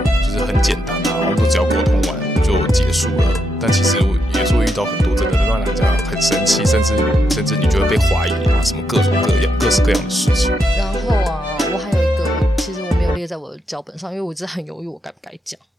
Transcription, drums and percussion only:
0.06 kick, closed hi-hat
0.39 closed hi-hat
0.55 kick
0.72 cross-stick, closed hi-hat
1.04 snare, closed hi-hat
1.37 closed hi-hat
1.71 closed hi-hat
1.87 kick
2.03 snare, closed hi-hat
2.36 kick, closed hi-hat
2.69 kick, closed hi-hat
3.02 closed hi-hat
3.19 kick
3.35 cross-stick, closed hi-hat
3.68 closed hi-hat
4.01 kick, closed hi-hat
4.34 snare, closed hi-hat
4.50 kick
4.67 snare, closed hi-hat
5.00 kick, closed hi-hat
5.33 kick, closed hi-hat
5.66 closed hi-hat
5.82 kick
5.99 cross-stick, closed hi-hat
6.32 snare, closed hi-hat
6.65 closed hi-hat
6.98 closed hi-hat
7.14 kick
7.31 snare, closed hi-hat
7.64 kick, closed hi-hat
7.97 kick, closed hi-hat
8.30 closed hi-hat
8.46 kick
8.63 closed hi-hat
8.96 closed hi-hat
9.29 closed hi-hat
9.62 snare, closed hi-hat
9.78 kick
9.95 cross-stick, snare, closed hi-hat
10.28 kick, closed hi-hat
10.61 kick, closed hi-hat, crash
10.94 closed hi-hat
11.10 kick
11.26 cross-stick, closed hi-hat
11.59 snare, closed hi-hat
11.92 closed hi-hat
12.25 closed hi-hat
12.42 kick
12.58 snare, closed hi-hat
12.91 kick, closed hi-hat

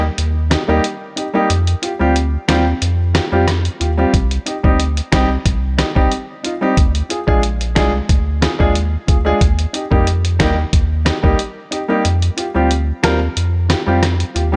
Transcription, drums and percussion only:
0.18 closed hi-hat
0.51 cross-stick, snare, closed hi-hat
0.84 closed hi-hat
1.17 closed hi-hat
1.50 closed hi-hat
1.67 closed hi-hat
1.83 closed hi-hat
2.16 closed hi-hat
2.49 cross-stick, snare, closed hi-hat
2.82 closed hi-hat
3.15 cross-stick, snare, closed hi-hat
3.48 cross-stick, snare, closed hi-hat
3.65 closed hi-hat
3.81 closed hi-hat
4.14 kick, closed hi-hat
4.31 closed hi-hat
4.46 closed hi-hat
4.64 kick
4.80 closed hi-hat
4.97 closed hi-hat
5.12 kick, cross-stick, snare, closed hi-hat
5.46 kick, closed hi-hat
5.79 cross-stick, snare, closed hi-hat
5.96 kick
6.12 closed hi-hat
6.44 closed hi-hat
6.77 kick, closed hi-hat
6.95 closed hi-hat
7.10 closed hi-hat
7.28 kick
7.43 closed hi-hat
7.61 closed hi-hat
7.76 kick, cross-stick, snare, closed hi-hat
8.09 kick, closed hi-hat
8.42 cross-stick, snare, closed hi-hat
8.60 kick
8.75 closed hi-hat
9.08 kick, closed hi-hat
9.41 kick, closed hi-hat
9.59 closed hi-hat
9.74 closed hi-hat
9.92 kick
10.07 closed hi-hat
10.25 closed hi-hat
10.40 kick, cross-stick, snare, closed hi-hat
10.73 kick, closed hi-hat
11.06 cross-stick, snare, closed hi-hat
11.24 kick
11.39 closed hi-hat
11.72 closed hi-hat
12.05 closed hi-hat
12.22 closed hi-hat
12.38 closed hi-hat
12.71 closed hi-hat
13.04 cross-stick, snare, closed hi-hat
13.37 closed hi-hat
13.70 cross-stick, snare, closed hi-hat
14.03 cross-stick, snare, closed hi-hat
14.20 closed hi-hat
14.36 closed hi-hat

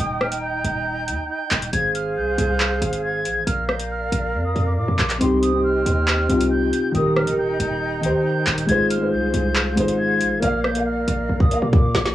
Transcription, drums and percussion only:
0.21 cross-stick
0.32 closed hi-hat
0.64 closed hi-hat
1.08 closed hi-hat
1.51 clap, closed hi-hat
1.62 closed hi-hat
1.73 closed hi-hat
1.95 closed hi-hat
2.38 closed hi-hat
2.60 clap
2.82 closed hi-hat
2.93 closed hi-hat
3.25 closed hi-hat
3.47 closed hi-hat
3.69 cross-stick
3.79 closed hi-hat
4.12 closed hi-hat
4.56 closed hi-hat
4.99 clap, closed hi-hat
5.10 clap, closed hi-hat
5.21 closed hi-hat
5.43 closed hi-hat
5.86 closed hi-hat
6.08 clap
6.30 closed hi-hat
6.41 closed hi-hat
6.73 closed hi-hat
6.95 closed hi-hat
7.16 cross-stick
7.27 closed hi-hat
7.60 closed hi-hat
8.03 closed hi-hat
8.47 clap, closed hi-hat
8.58 closed hi-hat
8.69 closed hi-hat
8.90 closed hi-hat
9.34 closed hi-hat
9.56 clap
9.77 closed hi-hat
9.88 closed hi-hat
10.21 closed hi-hat
10.43 closed hi-hat
10.64 cross-stick
10.75 closed hi-hat
11.08 closed hi-hat
11.40 kick
11.51 closed hi-hat
11.73 kick
11.95 snare, closed hi-hat
12.06 snare, closed hi-hat

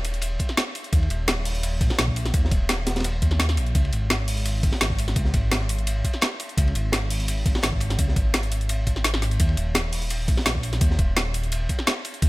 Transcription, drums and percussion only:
0.05 open hi-hat, ride
0.14 closed hi-hat
0.21 closed hi-hat, ride
0.39 kick, closed hi-hat, ride
0.49 snare, ride
0.57 snare, closed hi-hat, ride
0.75 open hi-hat, ride
0.84 closed hi-hat
0.93 kick, closed hi-hat, ride
1.03 ride
1.10 closed hi-hat, ride
1.28 snare, closed hi-hat, ride
1.45 open hi-hat
1.55 closed hi-hat
1.63 closed hi-hat, ride
1.81 kick, closed hi-hat, ride
1.90 snare
1.98 snare, closed hi-hat, ride
2.08 kick
2.16 open hi-hat, ride
2.25 snare, closed hi-hat
2.34 kick, closed hi-hat, ride
2.45 snare
2.51 kick, closed hi-hat, ride
2.69 snare, closed hi-hat, ride
2.87 snare, open hi-hat, ride
2.96 snare, closed hi-hat, ride
3.00 snare, ride
3.04 closed hi-hat, ride
3.22 kick, closed hi-hat, ride
3.31 snare, ride
3.39 snare, closed hi-hat, ride
3.49 snare, closed hi-hat
3.57 open hi-hat, ride
3.67 closed hi-hat
3.75 kick, closed hi-hat, ride
3.85 ride
3.93 closed hi-hat, ride
4.10 snare, closed hi-hat, ride
4.28 open hi-hat
4.37 closed hi-hat
4.45 closed hi-hat, ride
4.63 kick, closed hi-hat, ride
4.72 snare
4.81 snare, closed hi-hat, ride
4.90 kick
4.99 open hi-hat, ride
5.08 snare, closed hi-hat
5.16 kick, closed hi-hat, ride
5.25 snare
5.34 kick, closed hi-hat, ride
5.52 snare, closed hi-hat, ride
5.69 open hi-hat, ride
5.79 closed hi-hat
5.87 closed hi-hat, ride
6.04 kick, closed hi-hat, ride
6.13 snare, ride
6.21 snare, closed hi-hat, ride
6.40 open hi-hat, ride
6.49 closed hi-hat
6.57 kick, closed hi-hat, ride
6.67 ride
6.75 closed hi-hat, ride
6.92 snare, closed hi-hat, ride
7.10 open hi-hat
7.20 closed hi-hat
7.28 closed hi-hat, ride
7.46 kick, closed hi-hat, ride
7.55 snare
7.62 snare, closed hi-hat, ride
7.73 kick
7.80 open hi-hat, ride
7.89 snare, closed hi-hat
7.99 kick, closed hi-hat, ride
8.08 snare
8.16 kick, closed hi-hat, ride
8.34 snare, closed hi-hat, ride
8.43 closed hi-hat
8.52 open hi-hat, ride
8.61 closed hi-hat
8.69 closed hi-hat, ride
8.87 kick, closed hi-hat, ride
8.96 snare, ride
9.04 snare, closed hi-hat, ride
9.14 snare, ride
9.22 snare, open hi-hat, ride
9.31 closed hi-hat, ride
9.40 kick, closed hi-hat, ride
9.49 ride
9.57 closed hi-hat, ride
9.75 snare, closed hi-hat, ride
9.92 open hi-hat
10.02 closed hi-hat
10.10 closed hi-hat, ride
10.28 kick, closed hi-hat, ride
10.37 snare
10.46 snare, closed hi-hat, ride
10.55 kick
10.63 open hi-hat, ride
10.73 snare, closed hi-hat
10.81 kick, closed hi-hat, ride
10.91 snare
10.99 kick, closed hi-hat, ride
11.16 snare, closed hi-hat, ride
11.34 open hi-hat, ride
11.44 closed hi-hat
11.52 closed hi-hat, ride
11.69 kick, closed hi-hat, ride
11.79 snare, ride
11.87 snare, closed hi-hat, ride
12.05 open hi-hat, ride
12.14 closed hi-hat
12.22 kick, closed hi-hat, ride

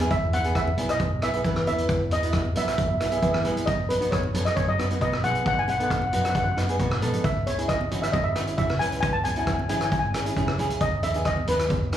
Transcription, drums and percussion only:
0.00 high conga
0.10 kick, closed hi-hat
0.33 closed hi-hat, high conga, low conga
0.44 closed hi-hat
0.55 kick, cross-stick, closed hi-hat
0.68 high conga
0.78 closed hi-hat, low conga
0.89 cross-stick, closed hi-hat
0.99 kick, closed hi-hat, high conga
1.22 cross-stick, closed hi-hat
1.33 closed hi-hat
1.44 kick, closed hi-hat
1.56 cross-stick, high conga
1.67 closed hi-hat, low conga
1.78 closed hi-hat
1.89 kick, closed hi-hat
2.11 closed hi-hat, high conga, low conga
2.23 closed hi-hat
2.33 kick, cross-stick, closed hi-hat
2.45 high conga
2.56 closed hi-hat, low conga
2.68 cross-stick, closed hi-hat
2.78 kick, closed hi-hat, high conga
3.00 cross-stick, closed hi-hat
3.12 closed hi-hat
3.22 kick, closed hi-hat
3.34 cross-stick, high conga
3.45 closed hi-hat, low conga
3.57 closed hi-hat
3.67 kick, closed hi-hat
3.90 closed hi-hat, high conga, low conga
4.02 closed hi-hat
4.12 kick, cross-stick, closed hi-hat
4.23 high conga
4.34 closed hi-hat, low conga
4.46 cross-stick, closed hi-hat
4.57 kick, closed hi-hat, high conga
4.79 cross-stick, closed hi-hat
4.90 closed hi-hat
5.01 kick, closed hi-hat
5.12 cross-stick, high conga
5.24 closed hi-hat, low conga
5.35 closed hi-hat
5.46 kick, closed hi-hat
5.68 closed hi-hat, high conga
5.80 closed hi-hat
5.90 kick, cross-stick, closed hi-hat
6.02 high conga
6.13 closed hi-hat, low conga
6.25 cross-stick, closed hi-hat
6.35 kick, closed hi-hat
6.58 cross-stick, closed hi-hat
6.69 closed hi-hat
6.79 kick, closed hi-hat
6.91 cross-stick, high conga
7.02 closed hi-hat, low conga
7.13 closed hi-hat, low conga
7.24 kick, closed hi-hat
7.47 closed hi-hat, high conga
7.58 closed hi-hat
7.69 kick, cross-stick, closed hi-hat
7.81 high conga
7.91 closed hi-hat, low conga
8.03 cross-stick, closed hi-hat
8.13 kick, closed hi-hat, high conga
8.36 cross-stick, closed hi-hat
8.47 closed hi-hat
8.58 kick, closed hi-hat
8.70 cross-stick, high conga
8.81 closed hi-hat, low conga
8.92 closed hi-hat
9.03 kick, closed hi-hat
9.25 closed hi-hat, high conga, low conga
9.36 closed hi-hat
9.47 kick, cross-stick, closed hi-hat
9.59 high conga
9.69 closed hi-hat, low conga
9.81 cross-stick, closed hi-hat
9.92 kick, closed hi-hat, high conga
10.14 cross-stick, closed hi-hat
10.26 closed hi-hat
10.37 kick, closed hi-hat
10.48 cross-stick, high conga
10.58 closed hi-hat, low conga
10.70 closed hi-hat
10.80 kick, closed hi-hat
11.03 closed hi-hat, high conga, low conga
11.14 closed hi-hat
11.25 kick, cross-stick, closed hi-hat
11.37 high conga
11.47 closed hi-hat, low conga
11.59 cross-stick, closed hi-hat
11.70 kick, closed hi-hat, high conga
11.93 cross-stick, closed hi-hat

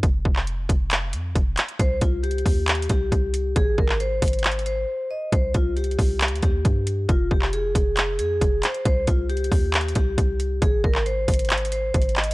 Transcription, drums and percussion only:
0.03 kick, closed hi-hat
0.25 kick
0.36 clap
0.47 closed hi-hat
0.69 kick, closed hi-hat
0.91 clap, closed hi-hat
1.13 closed hi-hat
1.35 kick, closed hi-hat
1.57 clap, closed hi-hat
1.68 closed hi-hat
1.79 kick, closed hi-hat
2.01 kick, closed hi-hat
2.24 closed hi-hat
2.31 closed hi-hat
2.38 closed hi-hat
2.46 kick, open hi-hat
2.68 clap, closed hi-hat
2.75 closed hi-hat
2.82 closed hi-hat
2.89 kick, closed hi-hat
3.12 kick, closed hi-hat
3.34 closed hi-hat
3.56 kick, closed hi-hat
3.78 kick
3.89 clap
4.00 closed hi-hat
4.22 kick, closed hi-hat, open hi-hat
4.28 closed hi-hat
4.33 closed hi-hat
4.39 closed hi-hat
4.44 clap, closed hi-hat
4.52 closed hi-hat
4.59 closed hi-hat
4.66 closed hi-hat
5.32 kick, closed hi-hat
5.54 kick, closed hi-hat
5.77 closed hi-hat
5.84 closed hi-hat
5.91 closed hi-hat
5.99 kick, open hi-hat
6.21 clap, closed hi-hat
6.28 closed hi-hat
6.36 closed hi-hat
6.42 kick, closed hi-hat
6.65 kick, closed hi-hat
6.87 closed hi-hat
7.09 kick, closed hi-hat
7.31 kick
7.42 clap
7.53 closed hi-hat
7.75 kick, closed hi-hat
7.97 clap, closed hi-hat
8.19 closed hi-hat
8.41 kick, closed hi-hat
8.63 clap, closed hi-hat
8.74 closed hi-hat
8.85 kick, closed hi-hat
9.07 kick, closed hi-hat
9.30 closed hi-hat
9.37 closed hi-hat
9.44 closed hi-hat
9.52 kick, open hi-hat
9.74 clap, closed hi-hat
9.81 closed hi-hat
9.88 closed hi-hat
9.95 kick, closed hi-hat
10.18 kick, closed hi-hat
10.40 closed hi-hat
10.62 kick, closed hi-hat
10.84 kick
10.95 clap
11.06 closed hi-hat
11.28 kick, closed hi-hat, open hi-hat
11.34 closed hi-hat
11.39 closed hi-hat
11.45 closed hi-hat
11.50 clap, closed hi-hat
11.58 closed hi-hat
11.65 closed hi-hat
11.72 closed hi-hat
11.94 kick, closed hi-hat
12.02 closed hi-hat
12.09 closed hi-hat
12.16 clap, closed hi-hat
12.24 closed hi-hat

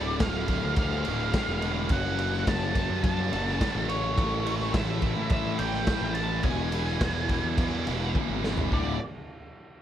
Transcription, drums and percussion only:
0.20 kick, snare, ride
0.48 kick, ride
0.76 kick, ride
1.05 ride
1.33 kick, snare, ride
1.62 ride
1.89 kick, ride
2.19 ride
2.33 snare
2.47 kick, snare, ride
2.75 kick, snare, ride
3.04 kick, ride
3.33 ride
3.47 snare
3.61 kick, snare, ride
3.89 ride
4.18 kick, ride
4.46 ride
4.60 snare
4.74 kick, snare, ride
5.02 kick, ride
5.30 kick, ride
5.59 ride
5.73 snare
5.87 kick, snare, ride
6.15 ride
6.43 kick, ride
6.72 ride
6.87 snare
7.01 kick, snare, ride
7.29 kick, snare, ride
7.58 kick, ride
7.87 ride
8.15 kick, high tom
8.44 snare
8.57 floor tom
8.72 kick

